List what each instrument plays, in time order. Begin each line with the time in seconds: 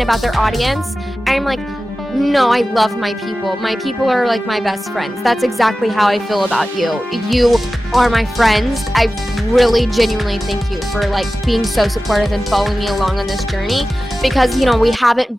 Already playing: ambient pad F4, analog synth lead D5
0.03 analog synth bass G1, acid bass G#3
0.13 analog synth bass F1, acid bass G3, open hi-hat, tambourine
0.24 analog synth bass G1, acid bass G#3, cross-stick, closed hi-hat, tambourine
0.34 acid bass G#3, analog synth lead F5, kick, clap, closed hi-hat
0.44 analog synth bass G2, acid bass B3, high tom
0.54 analog synth bass G1, acid bass G4, open hi-hat, mid tom, tambourine
0.65 analog synth bass G1, acid bass G#3, cross-stick, closed hi-hat, mid tom, tambourine
0.75 acid bass G3, string section D4, analog synth lead F4, ambient pad G4, sub drop
0.85 acid bass G#3
0.96 acid bass G3, analog synth lead F4
1.06 acid bass G3
1.16 acid bass G#3
1.26 acid bass G3, analog synth lead F4, string section G4
1.37 acid bass G3
1.47 acid bass G#3
1.57 acid bass G3, analog synth lead D4
1.68 acid bass G3
1.78 acid bass G#3
1.88 acid bass G3
1.98 acid bass G3, analog synth lead D4
2.09 acid bass G#3
2.16 acid bass G3, string section G5
2.29 acid bass G3
2.39 acid bass G#3, analog synth lead G4
2.50 acid bass G3
2.60 acid bass G3, analog synth lead G4
2.70 acid bass G#3
2.81 acid bass G3
2.91 acid bass G3, analog synth lead G4
3.01 acid bass G#3
3.11 acid bass G3
3.22 acid bass G3, analog synth lead F4
3.32 acid bass G#3
3.42 acid bass G3
3.52 acid bass G3
3.63 acid bass G#3, analog synth lead F4
3.73 acid bass G3
3.83 acid bass G3
3.94 acid bass G#3
4.04 acid bass G3, analog synth lead G4
4.14 acid bass G3
4.24 acid bass G#3, analog synth lead G4
4.35 acid bass G3
4.45 acid bass G3
4.55 acid bass G#3, analog synth lead G4
4.65 acid bass G3
4.76 acid bass G3
4.86 acid bass G#3, analog synth lead F4
4.96 acid bass G3
5.07 acid bass G3
5.17 acid bass G#3
5.27 acid bass G3, analog synth lead F4
5.37 acid bass G3
5.48 acid bass G#3
5.58 acid bass G3
5.68 acid bass G3, analog synth lead B4, noise sweep
5.78 acid bass G#3
5.89 acid bass G3, analog synth lead B4
5.99 acid bass G3
6.09 acid bass G#3
6.20 acid bass G3, analog synth lead G4
6.30 acid bass G3
6.40 acid bass G#3
6.50 acid bass G3, analog synth lead G4
6.61 acid bass G3
6.71 acid bass G4
6.81 acid bass G3
6.91 acid bass G3, analog synth lead F4
7.12 acid bass F3
7.22 acid bass G#3
7.33 acid bass G3, analog synth lead F4, ambient pad G4, kick, closed hi-hat, crash, impact
7.43 analog synth bass G1, acid bass G#3, cross-stick
7.53 analog synth bass G1, acid bass G3, analog synth lead F4, open hi-hat
7.63 analog synth bass G1, acid bass G3, closed hi-hat
7.74 acid bass G#3, kick, cross-stick, clap, closed hi-hat
7.84 analog synth bass G1, acid bass G3, analog synth lead F4
7.94 analog synth bass G1, acid bass G3, open hi-hat
8.04 analog synth bass G1, acid bass G#3, closed hi-hat
8.15 acid bass G3, analog synth lead D4, kick, cross-stick, closed hi-hat
8.25 analog synth bass G1, acid bass G3
8.35 analog synth bass G1, acid bass G#3, open hi-hat
8.46 analog synth bass G1, acid bass G3, closed hi-hat
8.56 acid bass G3, analog synth lead D4, kick, cross-stick, clap, closed hi-hat
8.66 analog synth bass G1, acid bass G#3
8.76 analog synth bass G1, acid bass G3, open hi-hat
8.87 analog synth bass G1, acid bass G3, cross-stick, closed hi-hat
8.97 acid bass G#3, analog synth lead G4, kick, closed hi-hat
9.07 analog synth bass G1, acid bass G3
9.17 analog synth bass G1, acid bass G3, analog synth lead G4, open hi-hat
9.28 analog synth bass G1, acid bass G#3, cross-stick, open hi-hat
9.38 acid bass G3, kick, clap, closed hi-hat
9.48 analog synth bass G1, acid bass G3, analog synth lead G4
9.59 analog synth bass G1, acid bass G#3, clap, open hi-hat
9.69 analog synth bass G1, acid bass G3, cross-stick, closed hi-hat
9.79 acid bass G3, analog synth lead F4, kick, closed hi-hat
9.89 analog synth bass G1, acid bass G#3
10.00 analog synth bass G1, acid bass G3, cross-stick, open hi-hat
10.10 analog synth bass G1, acid bass G3, closed hi-hat
10.20 acid bass G#3, analog synth lead F4, kick, clap, closed hi-hat
10.31 analog synth bass G1, acid bass G3
10.41 analog synth bass G1, acid bass G3, cross-stick, open hi-hat
10.51 analog synth bass G1, acid bass G#3, closed hi-hat
10.61 acid bass G3, analog synth lead G4, kick, closed hi-hat
10.72 analog synth bass G1, acid bass G3
10.82 analog synth bass G1, acid bass G#3, analog synth lead G4, cross-stick, open hi-hat
10.92 analog synth bass G1, acid bass G3, closed hi-hat
11.02 acid bass G3, kick, clap, closed hi-hat
11.13 analog synth bass G1, acid bass G#3, analog synth lead G4, cross-stick
11.23 analog synth bass G1, acid bass G3, open hi-hat
11.33 analog synth bass G1, acid bass G3, closed hi-hat
11.43 acid bass G#3, analog synth lead F4, kick, closed hi-hat
11.54 analog synth bass G1, acid bass G3, cross-stick
11.64 analog synth bass G1, acid bass G3, open hi-hat
11.74 analog synth bass G1, acid bass G#3, closed hi-hat
11.85 acid bass G3, analog synth lead F4, kick, clap, closed hi-hat
11.95 analog synth bass G1, acid bass G3, cross-stick
12.05 analog synth bass G1, acid bass G#3, open hi-hat
12.15 analog synth bass G1, acid bass G3, closed hi-hat
12.26 acid bass G3, analog synth lead B4, kick, cross-stick, closed hi-hat
12.36 analog synth bass G1, acid bass G#3
12.46 analog synth bass G1, acid bass G3, analog synth lead B4, open hi-hat
12.57 analog synth bass G1, acid bass G3, open hi-hat
12.67 acid bass G#3, kick, cross-stick, clap, closed hi-hat
12.77 analog synth bass G1, acid bass G3, analog synth lead G4
12.87 analog synth bass G1, acid bass G3, clap, open hi-hat
12.98 analog synth bass G1, acid bass G#3, closed hi-hat
13.08 acid bass G3, analog synth lead G4, kick, cross-stick, closed hi-hat
13.18 analog synth bass G1, acid bass G3
13.28 analog synth bass G1, acid bass G4, open hi-hat
13.39 analog synth bass G1, acid bass G3, cross-stick, closed hi-hat
13.49 acid bass G3, analog synth lead F4, kick, clap, closed hi-hat
13.59 analog synth bass G1
13.70 analog synth bass G2, acid bass F3, open hi-hat
13.80 analog synth bass G1, acid bass G#3, cross-stick, closed hi-hat
13.90 acid bass D4, analog synth lead F4, kick, closed hi-hat
14.00 analog synth bass G1, acid bass G3, cross-stick
14.11 analog synth bass G1, acid bass G3, analog synth lead F4, open hi-hat
14.21 analog synth bass G1, acid bass D4, closed hi-hat
14.31 acid bass G3, kick, cross-stick, clap, closed hi-hat
14.41 analog synth bass G1, acid bass G3, analog synth lead F4
14.52 analog synth bass G1, acid bass D4, open hi-hat
14.62 analog synth bass G1, acid bass G3, closed hi-hat
14.72 acid bass G3, analog synth lead D4, kick, cross-stick, closed hi-hat
14.83 analog synth bass G1, acid bass D4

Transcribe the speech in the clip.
about their audience i'm like no, I love my people. My people are like my best friends. That's exactly how I feel about you. You are my friends. I really genuinely thank you for like being so supportive and following me along on this journey because you know, we haven't